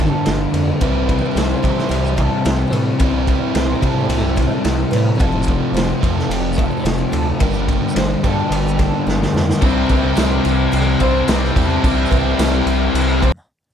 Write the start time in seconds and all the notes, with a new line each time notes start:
Already playing: G1 G2 D3 G3 A#3 D4 G4
0.00 A4, snare
0.26 G1 G4, snare, ride
0.54 F2 A#4, ride
0.81 C2 C3 E3 G3 C4 E4 B4, kick, ride
1.09 kick, ride
1.36 C2 C5, snare, ride
1.62 C3 E3 G3 C4 E4 A4, kick, ride
1.79 snare
1.89 C2 G4, ride
2.17 A4, kick, ride
2.45 C2 G4, snare, ride
2.72 A2 B4, ride
2.99 C2 C3 E3 G3 C4 E4 B4, kick, ride
3.28 kick, ride
3.55 C2 C5, snare, ride
3.81 C3 E3 G3 C4 E4 A4, kick, ride
4.09 C2 G4, ride
4.36 A4, kick, snare, ride
4.64 C2 G4, snare, ride
4.91 A2 B4, ride
5.17 F1 F2 C3 F3 A3 C4 F4 A4, kick, ride
5.48 kick, ride
5.73 F1 C5, ride
5.78 snare
6.01 F2 C3 F3 A3 C4 F4 A4, kick, ride
6.19 snare
6.29 F1 G4, ride
6.58 A4, kick, ride
6.84 F1 G4, snare, ride
7.12 D2 A4, ride
7.39 G1 G2 D3 G3 A#3 D4 G4 A#4, kick, ride
7.68 kick, ride
7.96 G1 C5, snare, ride
8.23 G2 D3 G3 A#3 D4 G4 A4, kick, ride
8.50 G1 G4, ride
8.79 A4, kick, snare, ride
9.07 G1 G4, snare
9.23 snare
9.34 F2 A#4, snare
9.50 snare
9.61 C2 C3 E3 G3 C4 E4, kick, crash
9.89 C2 B4, kick, crash
10.17 C2 G4, snare, tambourine, crash
10.45 C2 G4, crash
10.72 C2 G4, crash
11.00 C2 C3 G3 C4 C5, kick, crash
11.28 C2 C3 G3 C4 B4, snare, tambourine, crash
11.45 snare
11.56 E2 C3 E3 G3 C4 E4 A4, kick, crash
11.83 C2 C3 E3 G3 C4 E4, kick, crash
12.11 C2 B4, kick, crash
12.39 C2 G4, snare, tambourine, crash
12.66 C2 G4, crash
12.94 C2 G4, crash
13.22 C3 G3 C4 C5, kick, crash